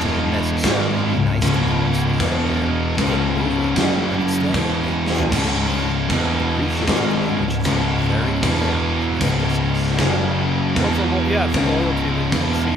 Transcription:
Already playing: picked electric bass E1, distorted electric guitar E2 B2 E3
0.63 picked electric bass G#1, distorted electric guitar G#2 D#3 G#3, kick, snare, crash
1.14 picked electric bass C#1, distorted electric guitar C#2 G#2
1.42 picked electric bass C#1, distorted electric guitar C#2 G#2 C#3, kick, crash
2.20 picked electric bass E1, distorted electric guitar E2 B2 E3, kick, crash
2.97 picked electric bass C#1, distorted electric guitar C#2 G#2 C#3, kick, crash
3.75 picked electric bass F#1, distorted electric guitar F#2 C#3 F#3, kick, snare, crash
4.53 picked electric bass E1, distorted electric guitar E2 B2 E3, kick, crash
5.06 snare
5.18 floor tom
5.31 picked electric bass C#1, distorted electric guitar C#2 G#2 C#3, kick, crash
6.08 picked electric bass E1, distorted electric guitar E2 B2 E3, kick, crash
6.76 snare
6.87 picked electric bass G#1, distorted electric guitar G#2 D#3 G#3, kick, snare, crash
7.37 picked electric bass C#1, distorted electric guitar C#2 G#2
7.64 picked electric bass C#1, distorted electric guitar C#2 G#2 C#3, kick, crash
8.42 picked electric bass E1, distorted electric guitar E2 B2 E3, kick, crash
9.20 picked electric bass C#1, distorted electric guitar C#2 G#2 C#3, kick, crash
9.86 snare
9.98 picked electric bass F#1, distorted electric guitar F#2 C#3 F#3, kick, snare, crash
10.75 picked electric bass E1, distorted electric guitar E2 B2 E3, kick, crash
11.53 picked electric bass C#1, distorted electric guitar C#2 G#2 C#3, kick, crash
12.31 picked electric bass E1, distorted electric guitar E2 B2 E3, kick, crash

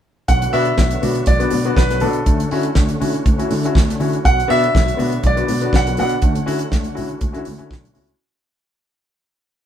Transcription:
0.28 fingered electric bass B1, grand piano B2 F#3 F#5, tonewheel organ D3 F#3 B3 F#4, kick, closed hi-hat, muted conga
0.42 closed hi-hat, muted conga
0.53 fingered electric bass B2, grand piano B3 D4 F#4 E5, open hi-hat
0.65 grand piano D4 F#4, closed hi-hat
0.78 fingered electric bass B1, grand piano B2 F#3, kick, snare, muted conga, high conga
0.91 closed hi-hat
1.02 fingered electric bass B2, grand piano B3 D4 F#4, open hi-hat, high conga, low conga
1.15 grand piano D4 F#4, closed hi-hat
1.26 fingered electric bass B1, grand piano D5, kick, closed hi-hat, muted conga, high conga
1.39 grand piano B3 D4 F#4, closed hi-hat, muted conga
1.50 grand piano B2 F#3, fingered electric bass B2, open hi-hat, high conga
1.64 grand piano B3 D4 F#4, closed hi-hat
1.77 fingered electric bass B1, grand piano D4 F#4 B4, kick, snare, muted conga
1.90 grand piano B2 F#3, snare, closed hi-hat, muted conga
2.00 fingered electric bass B2, grand piano B3 D4 F#4 A4, open hi-hat, low conga
2.13 closed hi-hat
2.25 fingered electric bass D2, tonewheel organ D3 A3 C#4, grand piano D3 A3, kick, closed hi-hat, muted conga
2.40 closed hi-hat, muted conga
2.51 fingered electric bass D3, grand piano C#4 E4 F#4, open hi-hat
2.63 grand piano E4 F#4, closed hi-hat
2.75 fingered electric bass D2, grand piano D3 A3, kick, snare, muted conga, high conga
2.89 closed hi-hat
3.00 fingered electric bass D3, grand piano C#4 E4 F#4, open hi-hat, high conga, low conga
3.13 grand piano E4 F#4, closed hi-hat
3.26 fingered electric bass D2, kick, closed hi-hat, high conga
3.38 grand piano C#4 E4 F#4, closed hi-hat, muted conga
3.51 grand piano D3 A3, fingered electric bass D3, open hi-hat, high conga
3.64 grand piano C#4 E4 F#4, closed hi-hat
3.74 fingered electric bass D2, grand piano E4 F#4, kick, snare
3.88 grand piano D3 A3, snare, closed hi-hat
4.00 fingered electric bass D3, grand piano C#4 E4 F#4, open hi-hat, low conga
4.13 closed hi-hat
4.23 fingered electric bass B1, grand piano B2 F#3 F#5, tonewheel organ F#3 B3, kick, closed hi-hat, muted conga
4.40 closed hi-hat
4.48 fingered electric bass B2, grand piano B3 D4 F#4 E5, open hi-hat
4.63 grand piano D4 F#4, closed hi-hat
4.75 fingered electric bass B1, grand piano B2 F#3, kick, snare, muted conga, high conga
4.88 closed hi-hat
4.97 fingered electric bass B2, grand piano B3 D4 F#4, open hi-hat, high conga, low conga
5.12 grand piano D4 F#4, closed hi-hat
5.23 fingered electric bass B1, grand piano D5, kick, closed hi-hat, high conga
5.37 grand piano B3 D4 F#4, closed hi-hat, muted conga
5.48 grand piano B2 F#3, fingered electric bass B2, open hi-hat, high conga
5.61 grand piano B3 D4 F#4, closed hi-hat
5.73 fingered electric bass B1, grand piano D4 F#4 F#5, kick, snare
5.87 grand piano B2 F#3, closed hi-hat
5.97 fingered electric bass B2, grand piano B3 D4 F#4 F#5, open hi-hat, low conga
6.09 closed hi-hat
6.22 fingered electric bass D2, grand piano D3 A3, tonewheel organ A3 C#4, kick, closed hi-hat, muted conga
6.35 closed hi-hat, muted conga
6.46 fingered electric bass D3, grand piano C#4 E4 F#4, open hi-hat
6.59 grand piano E4 F#4, closed hi-hat
6.70 fingered electric bass D2, grand piano D3 A3, kick, snare, high conga
6.84 closed hi-hat, muted conga
6.95 fingered electric bass D3, grand piano C#4 E4 F#4, open hi-hat, high conga, low conga
7.09 grand piano E4 F#4, closed hi-hat
7.21 fingered electric bass D2, kick, closed hi-hat, high conga
7.33 fingered electric bass D3, grand piano C#4 E4 F#4, closed hi-hat
7.45 fingered electric bass D2, grand piano D3 A3, open hi-hat, high conga
7.58 fingered electric bass D3, grand piano C#4 E4 F#4, closed hi-hat
7.69 fingered electric bass B1, grand piano D3 A3, kick, snare
7.85 closed hi-hat, muted conga
7.94 fingered electric bass C#2, grand piano C#4 E4 F#4, open hi-hat, low conga
8.07 closed hi-hat

